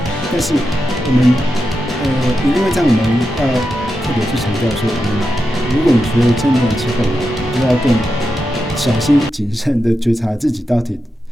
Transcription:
<<
  \new Staff \with { instrumentName = "Lead electric guitar" } { \time 4/4 \key g \lydian \tempo 4 = 180 <d' d''>2 <d' d''>8 <b b'>4 <cis' cis''>8 | <d' d''>2. <g' g''>8 <b' b''>8 | <g' g''>2 <g' g''>8 <b' b''>4 <a' a''>8 | <g' g''>2. <fis' fis''>8 <e' e''>8 |
<fis' fis''>2 <fis' fis''>8 <d' d''>8 <a' a''>8 <e' e''>8 | <fis' fis''>2 <fis' fis''>8 <d' d''>8 <e' e''>8 <cis' cis''>8~ | <cis' cis''>4 <d' d''>4 <d' d''>2 | }
  \new Staff \with { instrumentName = "Distorted electric guitar" } { \clef bass \time 4/4 \key g \lydian <g, d g>2 <g, d g>2 | <g, d g>2 <g, d g>2 | <g, d g>2 <g, d g>2 | <g, d g>2 <g, d g>4. <d, a, d>8~ |
<d, a, d>4. <d, a, d>2 <d, a, d>8~ | <d, a, d>4. <d, a, d>2 <d, a, d>8~ | <d, a, d>4. <d, a, d>2 <d, a, d>8 | }
  \new Staff \with { instrumentName = "Distorted electric guitar" } { \clef bass \time 4/4 \key g \lydian <g, d g>1 | <g, d g>1 | <g, d g>1 | <g, d g>2.~ <g, d g>8 <d, a, d>8~ |
<d, a, d>2.~ <d, a, d>8 <d, a, d>8~ | <d, a, d>2.~ <d, a, d>8 <d, a, d>8~ | <d, a, d>2.~ <d, a, d>8 <d, a, d>8 | }
  \new Staff \with { instrumentName = "Overdriven electric guitar" } { \clef bass \time 4/4 \key g \lydian r1 | r1 | r1 | r1 |
<d, a, d>1 | <d, a, d>1 | <d, a, d>1 | }
  \new Staff \with { instrumentName = "Picked electric bass" } { \clef bass \time 4/4 \key g \lydian g,,8 g,,8 g,,8 e,,8 g,,8 g,,8 d,8 g,,8 | g,,8 g,,8 g,,8 e,,8 g,,8 g,,8 d,8 g,,8 | g,,8 g,,8 g,,8 e,,8 g,,8 g,,8 d,8 g,,8 | g,,8 g,,8 g,,8 e,,8 g,,8 g,,8 d,8 d,,8 |
d,,8 d,,8 d,,8 b,,8 d,,8 d,,8 a,,8 d,,8 | d,,8 d,,8 d,,8 b,,8 d,,8 d,,8 a,,8 d,,8 | d,,8 d,,8 d,,8 b,,8 d,,8 d,,8 a,,8 d,,8 | }
  \new DrumStaff \with { instrumentName = "Drums" } \drummode { \time 4/4 <cymc bd>8 sn8 <cymc bd>8 sn8 <cymc bd>8 sn16 bd16 <cymc bd>8 sn8 | <cymc bd>8 sn8 <cymc bd>8 sn8 <cymc bd>8 sn16 bd16 <cymc bd>8 sn8 | <cymc bd>8 sn8 <cymc bd>8 sn8 <cymc bd>8 sn16 bd16 <cymc bd>8 sn8 | <cymc bd>8 sn8 <cymc bd>8 sn8 <cymc bd>8 sn16 bd16 <bd sn>8 sn8 |
<cymc bd>8 sn8 <cymc bd>8 sn8 <cymc bd>8 sn16 bd16 <cymc bd>8 sn8 | <cymc bd>8 sn8 <cymc bd>8 sn8 <cymc bd>8 sn16 bd16 <cymc bd>8 sn8 | <cymc bd>8 sn8 <cymc bd>8 sn8 <cymc bd>8 sn16 bd16 <cymc bd>8 sn8 | }
>>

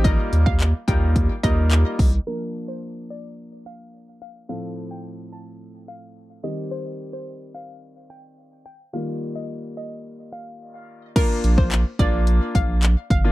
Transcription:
<<
  \new Staff \with { instrumentName = "Synth pluck" } { \time 4/4 \key bes \major \tempo 4 = 108 ees''8 r16 f''16 r8 g''8 r8 ees''8. r8. | bes'8 r16 c''16 r8 d''8 r8 f''8 r8 f''16 r16 | f''8 r16 g''16 r8 a''8 r8 f''8 r8 ees''16 r16 | c''8 r16 c''16 r8 f''8 r8 g''8 r8 g''16 r16 |
f''8 r16 ees''16 r8 ees''8 r8 f''8. r8. | bes'8 r16 c''16 r8 d''8 r8 f''8 r8 f''16 r16 | }
  \new Staff \with { instrumentName = "Grand piano" } { \time 4/4 \key bes \major <g bes ees' f' bes'>4~ <g bes ees' f' bes'>16 r16 <g bes ees' f' bes'>8. r16 <g bes ees' f' bes'>4~ <g bes ees' f' bes'>16 r16 | <f bes d' bes'>1 | <a, f a c' a'>2.~ <a, f a c' a'>8 <ees g c' g'>8~ | <ees g c' g'>2.~ <ees g c' g'>8 r8 |
<ees g bes f'>1 | <bes d' f'>4~ <bes d' f'>16 r16 <bes d' f'>4. r8. <bes d' f'>16 | }
  \new Staff \with { instrumentName = "Sub bass" } { \clef bass \time 4/4 \key bes \major a,,8 ees,4 ees,4 ees,4 c,8 | r1 | r1 | r1 |
r1 | r8 bes,,4 bes,,4 bes,,4 g,,8 | }
  \new DrumStaff \with { instrumentName = "Drums" } \drummode { \time 4/4 <hh bd>8 hh16 bd16 <hc hh>8 <hh bd>8 <hh bd>8 <hh bd>8 <hc hh>8 <hho bd>8 | r4 r4 r4 r4 | r4 r4 r4 r4 | r4 r4 r4 r4 |
r4 r4 r4 r4 | <cymc hh bd>8 hh16 bd16 <hc hh>8 <hh bd>8 hh8 <hh bd>8 <hc hh>8 <hh bd>8 | }
>>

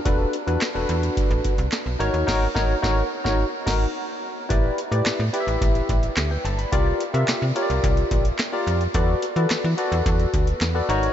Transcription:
<<
  \new Staff \with { instrumentName = "Tine electric piano" } { \time 4/4 \key e \phrygian \tempo 4 = 108 << { r1 | r1 | r2. <g' e''>16 <b' g''>16 a''16 <d'' b''>16~ | <d'' b''>16 r2. r8. |
r1 | } \\ { <d' fis' a' b'>8 r16 <d' fis' a' b'>16 r16 <d' fis' a' b'>4. r8. <dis' fis' ais' cis''>8 | <dis' fis' ais' cis''>8 <dis' fis' ais' cis''>8 <dis' fis' ais' cis''>8 r16 <dis' fis' ais' cis''>8 r16 <dis' fis' ais'>8 r4 | <e' g' b' d''>8 r16 <e' g' b' d''>8 r16 <e' g' b' d'' e''>4~ <e' g' b' d'' e''>16 r4 r16 | <f' g' bes' d''>8 r16 <f' g' bes' e''>8 r16 <f' g' bes' cis'' d''>4~ <f' g' bes' cis'' d''>16 r8 <f' g' bes' d''>8 r16 |
<fis' a' b' d''>8 r16 <fis' a' b' d''>8 r16 <fis' a' b' d''>4~ <fis' a' b' d''>16 r8 <fis' a' b' d''>16 <dis' fis' ais' cis''>8 | } >> }
  \new Staff \with { instrumentName = "FM bass" } { \clef bass \time 4/4 \key e \phrygian e,,8 r16 e,16 r16 e,,16 e,8 r16 a,,16 r16 c,16 r16 b,,16 gis,,16 dis,16 | gis,,8 gis,,8 gis,,8 r16 gis,,8 r16 gis,,8 r4 | a,,8 r16 a,16 a,16 a,16 r16 a,,16 a,,8 a,,8 d,8 g,,8 | c,8 r16 c16 c16 c16 r16 c,16 c,8 bes,,8 r8 f,8 |
e,8 r16 e16 e16 e16 r16 e,16 e,8 d,8 e,8 gis,,8 | }
  \new DrumStaff \with { instrumentName = "Drums" } \drummode { \time 4/4 <hh bd>8 hh16 hh16 <hc hh sn>8 hh16 hh16 <hh bd>16 hh16 <hh bd>16 hh16 <hc hh sn>8 hh16 hh16 | <cymc bd sn>8 <bd sn>8 <bd sn>8. <bd sn>16 r8 <cymc bd sn>8 r4 | <hh bd>8 hh16 hh16 <hc hh sn>8 hh16 hh16 <hh bd>16 hh16 <hh bd>16 hh16 <hc hh sn>8 hh16 hh16 | <hh bd>8 hh16 hh16 <hc hh sn>8 hh16 hh16 <hh bd>16 hh16 <hh bd>16 hh16 <hc hh sn>8 hh16 hh16 |
<hh bd>8 hh16 hh16 <hc hh sn>8 hh16 hh16 <hh bd>16 hh16 <hh bd>16 hh16 <hc hh sn>8 hh16 hh16 | }
>>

